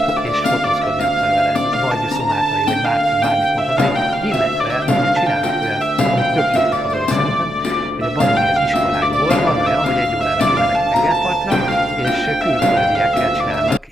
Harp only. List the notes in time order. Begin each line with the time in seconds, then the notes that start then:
Already playing: E5 G5
0.26 D5
0.44 F5
0.63 D5
0.83 E5
1.01 F5
1.37 E5
1.56 D5
1.93 A5
2.12 A#5
2.20 A#5
2.29 A5
2.67 G5
2.85 F5
3.03 F5
3.22 G5
3.59 E5
3.77 F5
3.96 G5
4.32 E5
4.61 D5
4.70 E5
4.88 F5
5.16 A5
5.43 G5
5.80 E5
5.99 F5
6.17 G5
6.36 F5
6.55 E5
6.73 D5
6.91 C5
7.10 D5
8.01 E5
8.19 F5
8.38 G5
8.56 F5
8.76 E5
9.13 D5
9.31 F5
9.43 F5
9.55 F5
9.68 E5
9.84 F5
10.22 E5
10.35 E5
10.41 D5
10.59 F5
10.77 A5
10.97 A#5
11.14 A5
11.32 A5
11.52 G5
11.70 F5
12.07 G5
12.26 F5
12.44 E5
12.61 F5
12.80 G5
12.94 G5
12.98 F5
13.16 E5
13.43 D5
13.53 E5
13.72 F5